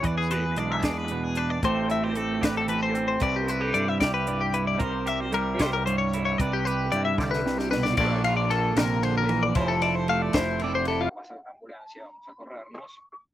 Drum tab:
CC |------------|------------|------------|------------|
RD |------------|------------|------------|------------|
HH |x-x-x-x-x-x-|x-x-x-x-x-x-|x-x-x-x-x-x-|x-x-x-x-x-x-|
SD |------o-----|------o-----|------o-----|------o-----|
BD |o-----o-----|o-----o-----|o-----o-----|o-----o-----|

CC |------------|x-----------|------------|
RD |------------|--x-x-x-x-x-|x-x-x-x-x-x-|
HH |x-x-x-------|------------|------------|
SD |------oooooo|------o-----|------o-----|
BD |o-----o-----|o-----------|o-----o-----|